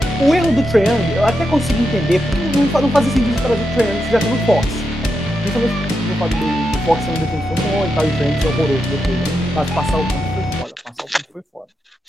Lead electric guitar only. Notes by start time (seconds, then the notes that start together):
0.03 F#5
0.44 E5
1.28 D5
2.97 D5
3.36 E5
5.04 D5
6.34 A5
6.76 F#5
8.01 E5
8.43 D5
9.71 A5
10.11 F#5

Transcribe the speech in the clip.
o, erro do Trey Young, eu até consigo entender, porque não, não fazia sentido trazer o Trey Young se já tem no Fox. Principalmente por fato do, do Fox ser um defensor bom e tal, e o Young ser horroroso na defesa. Mas passar o Doncic foi foda, passar o Doncic foi foda